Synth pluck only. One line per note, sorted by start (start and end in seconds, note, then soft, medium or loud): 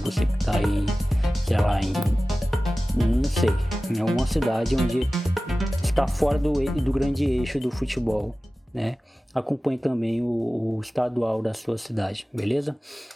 0.17 0.21 G#3 medium
0.53 0.57 F3 loud
0.88 0.92 G#3 medium
1.24 1.28 F3 loud
1.59 1.63 G#3 medium
1.95 1.99 F3 loud
2.30 2.34 G#3 medium
2.65 2.70 F3 loud
3.00 3.05 G#3 medium
3.36 3.40 F3 loud
3.71 3.76 G#3 medium
4.07 4.11 F3 loud
4.42 4.47 G#3 medium
4.78 4.82 F3 loud
5.13 5.17 F3 medium
5.49 5.55 F3 medium
5.60 5.65 G3 medium
5.96 6.00 F3 medium
6.31 6.36 G#3 medium
6.67 6.71 F3 loud
7.02 7.06 G#3 medium
7.38 7.42 F3 loud
7.73 7.77 G#3 medium
8.09 8.13 F3 loud
8.44 8.48 G#3 medium
8.80 8.84 F3 loud
9.15 9.19 G#3 medium
9.51 9.55 F3 loud